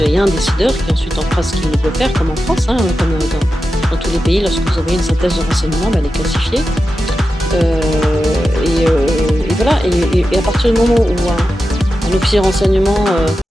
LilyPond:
<<
  \new Staff \with { instrumentName = "Supersaw synth" } { \time 4/4 \key e \minor \tempo 4 = 143 b'16 e'16 e'16 a'16 e'16 e'16 g'16 e'16 e'16 r16 e'16 e'16 fis'16 e'16 fis'16 e'16 | a'16 b16 b16 g'16 b16 b16 fis'16 b16 b16 r16 b16 b16 e'16 b16 e'16 b16 | b'16 e'16 e'16 a'16 e'16 e'16 g'16 e'16 e'16 r16 e'16 e'16 fis'16 e'16 fis'16 e'16 | b'16 e'16 e'16 a'16 e'16 e'16 g'16 e'16 e'16 r16 e'16 e'16 b'16 e'16 c''16 e'16 |
d''16 g'16 g'16 d''16 g'16 g'16 b'16 g'16 g'16 r16 g'16 g'16 a'16 g'16 a'16 g'16 | d''16 g'16 g'16 d''16 g'16 g'16 b'16 g'16 g'16 r16 g'16 g'16 a'16 g'16 a'16 g'16 | d''16 d'16 d'16 b'16 d'16 d'16 a'16 d'16 d'16 r16 d'16 d'16 g'16 d'16 g'16 d'16 | d''16 g'16 g'16 d''16 g'16 g'16 b'16 g'16 g'16 r16 g'16 g'16 g'16 g'16 g'16 g'16 | }
  \new Staff \with { instrumentName = "Synth arpeggio sound" } { \time 4/4 \key e \minor e16 fis'16 fis16 b16 e'16 fis16 e'16 e16 fis16 e16 fis16 e16 e16 fis'16 fis16 b16 | e'16 fis16 e'16 e16 fis16 e16 fis16 e16 e16 fis'16 fis16 b16 e'16 fis16 e'16 e16 | fis16 e16 fis16 e16 e16 fis'16 fis16 b16 e'16 fis16 e'16 e16 fis16 e16 fis16 e16 | e16 fis'16 fis16 b16 e'16 fis16 e'16 e16 fis16 e16 g16 e16 e'16 e16 e16 fis16 |
g16 a'16 a16 d'16 g'16 a16 g'16 g16 a16 g16 a16 a16 g16 a'16 a16 d'16 | g'16 a16 g'16 g16 a16 g16 a16 a16 g16 a'16 a16 d'16 g'16 a16 g'16 g16 | a16 g16 a16 a16 g16 a'16 a16 d'16 g'16 a16 g'16 g16 a16 g16 a16 a16 | g16 a'16 a16 d'16 g'16 a16 g'16 g16 a16 g16 a16 d'16 b16 fis16 g'16 g16 | }
  \new Staff \with { instrumentName = "Synth drone" } { \clef bass \time 4/4 \key e \minor <e b>1~ | <e b>1~ | <e b>1~ | <e b>1~ |
<e b>1~ | <e b>1~ | <e b>1~ | <e b>1 | }
  \new Staff \with { instrumentName = "Analog synth bass" } { \clef bass \time 4/4 \key e \minor r16 e,,16 e,,16 e,,16 r16 e,,16 e,,16 e,,16 r16 e,,16 e,,16 e,,16 r16 e,16 g,,16 g,,16 | r16 e,,16 e,,16 e,,16 r16 e,,16 e,,16 e,,16 r16 d,,16 e,16 fis,,16 r16 g,,16 g,,16 g,,16 | r16 e,,16 e,,16 e,,16 r16 e,,16 e,,16 e,,16 r16 e,,16 e,,16 e,,16 r16 e,16 g,,16 g,,16 | r16 e,,16 e,,16 e,,16 r16 e,,16 e,,16 e,,16 r16 d,,16 e,,16 e,,16 r16 e,16 e,,16 e,,16 |
r16 g,,16 g,,16 g,,16 r16 g,,16 g,,16 g,,16 r16 g,,16 g,,16 g,,16 r16 g,16 b,,16 b,,16 | r16 g,,16 g,,16 g,,16 r16 g,,16 g,,16 g,,16 r16 d,,16 g,16 a,,16 r16 b,,16 b,,16 b,,16 | r16 g,,16 g,,16 g,,16 r16 g,,16 g,,16 g,,16 r16 g,,16 g,,16 g,,16 r16 g,16 b,,16 b,,16 | r16 g,,16 g,,16 g,,16 r16 g,,16 g,,16 g,,16 r16 g,,16 a,,16 g,,16 r16 g,,16 g,16 g,,16 | }
  \new DrumStaff \with { instrumentName = "Drums" } \drummode { \time 4/4 <hh bd cymr ss>16 hc16 <hho cymr>16 <hh ss>16 <hc hh bd cymr>16 ss16 <hho cymr>16 <hh ss>16 <hh bd cymr>8 <hho cymr ss>16 hh16 <hc hh bd cymr ss>8 <hho cymr ss>16 hh16 | <hh bd cymr>16 <hc ss>16 <hho cymr>16 <hh ss>16 <hc hh bd cymr>16 ss16 <hho cymr>16 hh16 <hh bd cymr ss>8 <hho cymr ss>16 hh16 <hc hh bd cymr ss>8 <hho cymr>16 <hh ss>16 | <hh bd cymr>16 <hc ss>16 <hho cymr>16 <hh ss>16 <hc hh bd cymr>8 <hho cymr ss>16 hh16 <hh bd cymr ss>8 <hho cymr ss>16 hh16 <hc hh bd cymr>16 ss16 <hho cymr>16 <hh ss>16 | <hh bd cymr>16 <hc ss>16 <hho cymr>16 hh16 <hc hh bd cymr ss>8 <hho cymr>16 hh16 <hh bd cymr ss>8 <hho cymr>16 <hh ss>16 <hc hh bd cymr>16 <hc ss>16 <hho cymr>16 <hh ss>16 |
<hh bd cymr ss>16 hc16 <hho cymr>16 <hh ss>16 <hc hh bd cymr>16 ss16 <hho cymr>16 <hh ss>16 <hh bd cymr>8 <hho cymr ss>16 hh16 <hc hh bd cymr ss>8 <hho cymr ss>16 hh16 | <hh bd cymr>16 <hc ss>16 <hho cymr>16 <hh ss>16 <hc hh bd cymr>16 ss16 <hho cymr>16 hh16 <hh bd cymr ss>8 <hho cymr ss>16 hh16 <hc hh bd cymr ss>8 <hho cymr>16 <hh ss>16 | <hh bd cymr>16 <hc ss>16 <hho cymr>16 <hh ss>16 <hc hh bd cymr>8 <hho cymr ss>16 hh16 <hh bd cymr ss>8 <hho cymr ss>16 hh16 <hc hh bd cymr>16 ss16 <hho cymr>16 <hh ss>16 | <hh bd cymr>16 <hc ss>16 <hho cymr>16 hh16 <hc hh bd cymr ss>8 <hho cymr>16 hh16 <hh bd cymr ss>8 <hho cymr>16 <hh ss>16 <hc hh cymr>16 <hc ss>16 <hho cymr>16 <hh ss>16 | }
>>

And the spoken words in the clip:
est un décideur, qui ensuite en fera ce qu'il veut faire, comme en France, hein, comme dans, tous les pays. Lorsque vous envoyez une synthèse de renseignement, ben, elle est classifiée. Euh, euh, et, voilà. Et, à partir du moment où un, officier de renseignement euh,